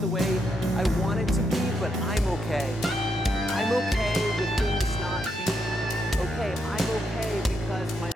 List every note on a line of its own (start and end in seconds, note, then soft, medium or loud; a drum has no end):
0.00 0.17 A2 medium
0.00 0.17 E3 medium
0.19 0.83 B1 medium
0.19 0.58 A2 medium
0.19 0.58 F#3 medium
0.19 snare medium
0.19 open hi-hat medium
0.62 0.83 A2 medium
0.62 0.83 F#3 medium
0.62 open hi-hat medium
0.85 1.49 C2 medium
0.85 1.24 A2 medium
0.85 1.24 E3 medium
0.85 kick medium
0.85 open hi-hat medium
1.28 1.49 A2 medium
1.28 1.49 E3 medium
1.28 kick medium
1.28 open hi-hat soft
1.51 2.15 E2 medium
1.51 1.90 A2 medium
1.51 1.90 F#3 medium
1.51 snare loud
1.51 open hi-hat medium
1.74 snare soft
1.94 2.15 A2 medium
1.94 2.15 F#3 medium
1.94 open hi-hat soft
2.07 snare soft
2.17 3.22 A1 medium
2.17 kick loud
2.17 ride medium
2.60 ride medium
2.82 3.48 G5 medium
2.82 snare loud
2.82 ride medium
3.25 3.88 G2 medium
3.25 kick loud
3.25 ride medium
3.48 3.92 A5 medium
3.48 ride medium
3.92 4.54 A1 medium
3.92 4.37 C6 medium
3.92 kick loud
3.92 ride medium
4.05 snare soft
4.15 snare loud
4.15 ride medium
4.39 4.59 A5 medium
4.58 4.79 G1 medium
4.58 5.24 G5 medium
4.58 kick loud
4.58 ride medium
4.81 5.21 A1 medium
4.81 kick medium
4.81 ride medium
5.24 7.20 A5 medium
5.24 ride medium
5.46 6.09 A1 medium
5.46 snare loud
5.46 ride medium
5.90 ride medium
6.13 6.75 D#2 medium
6.13 kick medium
6.13 ride loud
6.56 ride medium
6.78 7.41 A1 medium
6.78 snare loud
6.78 ride medium
7.22 ride medium
7.45 8.12 A1 medium
7.45 kick loud
7.45 ride medium
7.89 ride medium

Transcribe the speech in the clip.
the way I want it to be, but I'm okay. I'm okay with things not being okay. I'm okay because my